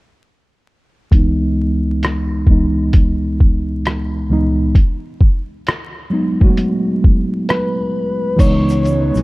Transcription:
1.11 tine electric piano C#2 E3 G#3 B3 D#4, kick, closed hi-hat
2.03 cross-stick, closed hi-hat
2.47 tine electric piano C#2 E3 G#3 B3, kick
2.51 tine electric piano D#4
2.93 kick, closed hi-hat
3.40 kick
3.85 cross-stick, closed hi-hat
4.29 tine electric piano C#2 E3 G#3 B3 D#4
4.75 kick, closed hi-hat
5.21 kick
5.67 cross-stick, closed hi-hat
6.10 tine electric piano F#3 G#3 B3 D#4
6.40 tine electric piano F#3 G#3 A3 F#4, kick
6.49 tine electric piano B3
6.57 closed hi-hat
7.04 kick
7.49 soft synth lead B4, cross-stick, closed hi-hat
8.36 fretless electric bass C#2, ambient pad C#3 E3 D#4, tine electric piano E3 G#3 B3 D#4, soft synth lead C#5, kick, closed hi-hat, crash, shaker
8.41 ambient pad G#3 B3
8.69 shaker
8.84 shaker
8.87 shaker
9.15 fretless electric bass B1, shaker
9.17 shaker

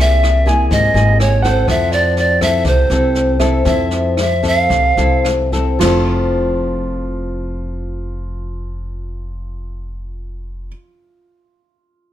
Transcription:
Already playing: upright bass C2, nylon-string guitar C3 A#3 E4 G#4, grand piano D5
0.00 pan flute E5
0.23 cross-stick, snare
0.46 nylon-string guitar A#3 E4 G#4, grand piano G#5, kick, snare
0.71 upright bass G#1, nylon-string guitar C3, pan flute D#5, kick, snare
0.94 upright bass G#1, nylon-string guitar A#3 E4 G#4, snare
1.20 pan flute C#5, cross-stick, snare
1.42 nylon-string guitar C4 E4 A4, pan flute C5, grand piano F#5, kick, snare
1.67 upright bass F2, nylon-string guitar F3, pan flute E5, kick, cross-stick, snare
1.92 pan flute D5, snare
2.17 pan flute D5, snare
2.41 nylon-string guitar C4 E4 A4, pan flute E5, kick, cross-stick, snare
2.64 upright bass C2, nylon-string guitar C3, pan flute C5, kick, snare
2.90 upright bass C2, nylon-string guitar C4 E4 A4, snare
3.15 snare
3.39 nylon-string guitar C4 E4 A4, grand piano E5, kick, cross-stick, snare
3.65 upright bass F2, nylon-string guitar F3 C4 E4 A4, pan flute E5, kick, snare
3.91 snare
4.17 pan flute E5, cross-stick, snare
4.43 nylon-string guitar C4 A4, kick, snare
4.47 pan flute E5
4.59 pan flute F5
4.70 upright bass C2, nylon-string guitar C3, kick, snare
4.97 upright bass C2, nylon-string guitar C4 E4 A4, snare
5.25 cross-stick, snare
5.52 nylon-string guitar C4 E4 A4, kick, snare
5.79 upright bass F1, nylon-string guitar F3 C4, grand piano F4, snare, crash
5.83 nylon-string guitar E4 A4

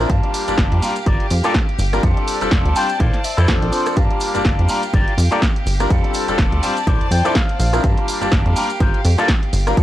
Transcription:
0.09 analog synth bass G2, grand piano G3 F4 A5, violin section G4 F5, muted clean electric guitar stroke, kick, closed hi-hat, maracas
0.23 muted clean electric guitar stroke, closed hi-hat
0.33 muted clean electric guitar stroke, open hi-hat, maracas
0.48 analog synth bass G1, grand piano G3 A#3 D4 F4 A5, closed hi-hat, maracas
0.58 analog synth bass G1, kick, snare, closed hi-hat, maracas
0.72 analog synth bass F2, closed hi-hat
0.82 grand piano G3 A#3 D4 F4 A#4, open hi-hat, maracas
0.96 closed hi-hat, maracas
1.06 analog synth bass G1, clean electric guitar F4 G4 A#4 D5, kick, closed hi-hat
1.20 closed hi-hat
1.30 analog synth bass F2, open hi-hat, maracas
1.44 grand piano G3 A#3 D4 F4 A4, clean electric guitar F4 G4 A#4 D5, cross-stick, closed hi-hat, maracas
1.54 kick, snare, closed hi-hat, maracas
1.68 muted clean electric guitar stroke, closed hi-hat
1.79 analog synth bass G1, open hi-hat, maracas
1.93 grand piano G3 A#3 D4 F4 A#4, cross-stick, closed hi-hat, maracas
2.03 analog synth bass F2, grand piano C4 D4 F4 A4, violin section D5 A5, muted clean electric guitar stroke, kick, closed hi-hat, maracas
2.16 muted clean electric guitar stroke, closed hi-hat
2.27 muted clean electric guitar stroke, open hi-hat, maracas
2.41 analog synth bass F1, grand piano G3 C4 D4 F4 A4, closed hi-hat, maracas
2.51 analog synth bass F1, kick, snare, closed hi-hat, maracas
2.65 analog synth bass D2, closed hi-hat
2.76 grand piano G3 C4 D4 F4 C5, clean electric guitar G5, open hi-hat, maracas
2.89 closed hi-hat, maracas
2.99 analog synth bass A#1, clean electric guitar E4 A4 C5 D5 F5, violin section C5, kick, closed hi-hat, maracas
3.13 snare, closed hi-hat
3.24 clean electric guitar E5, open hi-hat, maracas
3.37 analog synth bass F2, clean electric guitar E4 A4 C5 D5, cross-stick, closed hi-hat, maracas
3.47 analog synth bass F2, grand piano F3 C4 D4 A4, kick, snare, closed hi-hat, maracas
3.61 analog synth bass A#1, muted clean electric guitar stroke, closed hi-hat
3.72 clean electric guitar C5, open hi-hat, maracas
3.86 cross-stick, closed hi-hat, maracas
3.96 analog synth bass G2, grand piano G3 A#3 D4 F4 A5, violin section G4 F5, muted clean electric guitar stroke, kick, closed hi-hat, maracas
4.10 muted clean electric guitar stroke, closed hi-hat
4.20 muted clean electric guitar stroke, open hi-hat, maracas
4.34 analog synth bass G1, grand piano G3 A#3 D4 F4 A5, closed hi-hat, maracas
4.45 analog synth bass G1, kick, snare, closed hi-hat
4.59 analog synth bass F2, closed hi-hat
4.69 grand piano G3 A#3 D4 F4 A#4, open hi-hat, maracas
4.83 closed hi-hat, maracas
4.93 analog synth bass G1, clean electric guitar F4 G4 A#4 D5, kick, closed hi-hat
5.08 closed hi-hat
5.18 analog synth bass F2, open hi-hat, maracas
5.31 grand piano G3 A#3 D4 F4 A4, clean electric guitar F4 G4 A#4 D5, cross-stick, closed hi-hat, maracas
5.42 kick, snare, closed hi-hat, maracas
5.55 muted clean electric guitar stroke, closed hi-hat
5.66 analog synth bass G1, open hi-hat, maracas
5.80 grand piano G3 A#3 D4 F4 A#4, cross-stick, closed hi-hat, maracas
5.90 analog synth bass F2, grand piano G3 C4 D4 F4 A4, violin section D5 A5, muted clean electric guitar stroke, kick, closed hi-hat, maracas
6.03 muted clean electric guitar stroke, closed hi-hat
6.14 muted clean electric guitar stroke, open hi-hat, maracas
6.28 analog synth bass F1, grand piano G3 C4 D4 F4 A4, closed hi-hat, maracas
6.38 analog synth bass F1, kick, snare, closed hi-hat, maracas
6.52 analog synth bass D2, closed hi-hat
6.63 grand piano G3 C4 D4 F4 C5, open hi-hat, maracas
6.77 closed hi-hat, maracas
6.87 analog synth bass A#1, clean electric guitar E4 A4 C5 D5, violin section C5, kick, closed hi-hat, maracas
7.01 analog synth bass F2, closed hi-hat
7.11 analog synth bass F2, clean electric guitar G5, open hi-hat, maracas
7.24 grand piano F3 C4 D4 E4 A4, clean electric guitar E4 A4 C5 D5, cross-stick, closed hi-hat, maracas
7.35 clean electric guitar F5, kick, snare, closed hi-hat, maracas
7.49 muted clean electric guitar stroke, closed hi-hat
7.59 analog synth bass A#1, clean electric guitar F5, open hi-hat, maracas
7.73 grand piano F3 C4 D4 E4 A#4, cross-stick, closed hi-hat, maracas
7.83 analog synth bass G2, grand piano G3, violin section G4 F5, muted clean electric guitar stroke, kick, closed hi-hat
7.97 muted clean electric guitar stroke, closed hi-hat
8.08 muted clean electric guitar stroke, open hi-hat, maracas
8.21 analog synth bass G1, grand piano G3 A#3 D4 F4 A5, closed hi-hat, maracas
8.32 analog synth bass G1, kick, snare, closed hi-hat, maracas
8.46 analog synth bass F2, closed hi-hat
8.56 grand piano G3 A#3 D4 F4 A#4, open hi-hat, maracas
8.70 closed hi-hat, maracas
8.80 analog synth bass G1, clean electric guitar F4 G4 A#4 C5, kick, closed hi-hat, maracas
8.94 closed hi-hat
9.05 analog synth bass F2, open hi-hat, maracas
9.18 grand piano G3 A#3 D4 F4 A4, clean electric guitar F4 G4 A#4 D5, cross-stick, closed hi-hat, maracas
9.28 kick, snare, closed hi-hat, maracas
9.42 muted clean electric guitar stroke, closed hi-hat
9.53 analog synth bass G1, open hi-hat, maracas
9.67 grand piano G3 A#3 D4 F4 A#4, cross-stick, closed hi-hat, maracas
9.77 analog synth bass F2, grand piano C4 D4 F4 A4, violin section G4 D5 A5, muted clean electric guitar stroke, kick, closed hi-hat, maracas

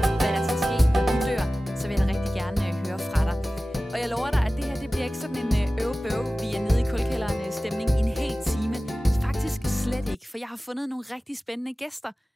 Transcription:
Already playing: nylon-string guitar E3, trombone A3
0.03 upright bass A1, nylon-string guitar C4 G4 B4, cavaquinho C5 E5 G5, pandeiro, tamborim, shaker
0.20 upright bass E2, nylon-string guitar A3 C4 G4 B4, cavaquinho A4 C5 E5 G5, pandeiro, tamborim, shaker, surdo
0.35 cavaquinho C5 E5 G5, pandeiro, shaker
0.48 nylon-string guitar C4 G4 B4, muted cavaquinho stroke, pandeiro, tamborim, shaker
0.62 upright bass A1, cavaquinho C5 E5 G5, pandeiro, tamborim, shaker
0.79 upright bass G2, nylon-string guitar E3, pandeiro, shaker, surdo
0.94 upright bass E2, nylon-string guitar C4 G4 B4, cavaquinho C5 E5 G5, pandeiro, tamborim, shaker
1.07 upright bass D2, cavaquinho A4 C5 E5 G5, pandeiro, tamborim
1.21 upright bass C2, cavaquinho C5 E5 G5, pandeiro, shaker
1.38 upright bass C2, nylon-string guitar C4 E4 B4 D5, pandeiro, surdo
1.53 pandeiro
1.66 nylon-string guitar E4 B4 D5, pandeiro
1.80 pandeiro
1.97 upright bass G2, nylon-string guitar G3, pandeiro, surdo
2.13 nylon-string guitar E4 B4 D5, pandeiro
2.26 pandeiro
2.40 pandeiro
2.56 upright bass G2, nylon-string guitar C4 E4 B4 D5, pandeiro, surdo
2.72 pandeiro
2.85 pandeiro
2.99 nylon-string guitar E4 B4 D5, pandeiro
3.15 upright bass G2, nylon-string guitar G3, pandeiro, surdo
3.31 pandeiro
3.44 nylon-string guitar E4 B4 D5, pandeiro
3.57 pandeiro
3.74 upright bass B1, nylon-string guitar B3 F4 A4 D5, pandeiro, surdo
3.90 pandeiro
4.03 pandeiro
4.16 nylon-string guitar F4 A4 D5, pandeiro
4.33 upright bass D2, nylon-string guitar B3, pandeiro, surdo
4.49 pandeiro
4.62 nylon-string guitar F4 A4 D5, pandeiro
4.75 pandeiro
4.92 upright bass E2, nylon-string guitar E3 B3 D4 G#4, pandeiro, surdo
5.08 pandeiro
5.21 pandeiro
5.34 nylon-string guitar B3 D4 G#4, pandeiro
5.51 upright bass B1, nylon-string guitar B2, pandeiro, surdo
5.67 pandeiro
5.80 nylon-string guitar B3 D4 G#4, pandeiro
5.93 pandeiro
6.10 upright bass A1, nylon-string guitar A3 E4 G4 C5, pandeiro, surdo
6.26 pandeiro
6.39 pandeiro
6.53 nylon-string guitar E4 G4 C5, pandeiro
6.69 upright bass E2, nylon-string guitar E3, pandeiro, surdo
6.85 pandeiro
6.98 nylon-string guitar E4 G4 C5, pandeiro, surdo
7.12 pandeiro
7.28 upright bass E2, nylon-string guitar A3 E4 G4 C5, pandeiro, surdo
7.44 pandeiro
7.57 pandeiro
7.71 nylon-string guitar E4 G4 C5, pandeiro
7.87 upright bass C2, nylon-string guitar E3, pandeiro, surdo
8.03 pandeiro
8.16 nylon-string guitar E4 G4 C5, pandeiro
8.29 pandeiro
8.46 upright bass D2, nylon-string guitar D3 C4 F4 A4, pandeiro, surdo
8.62 pandeiro
8.74 pandeiro
8.88 nylon-string guitar C4 F4 A4, pandeiro
9.05 upright bass G#1, pandeiro, surdo
9.21 pandeiro
9.34 nylon-string guitar C4 F4 A4, pandeiro
9.47 pandeiro
9.64 upright bass G1, nylon-string guitar G2 F3 B3 D4, pandeiro, surdo
9.80 pandeiro
9.92 pandeiro
10.06 nylon-string guitar F3 B3 D4, pandeiro

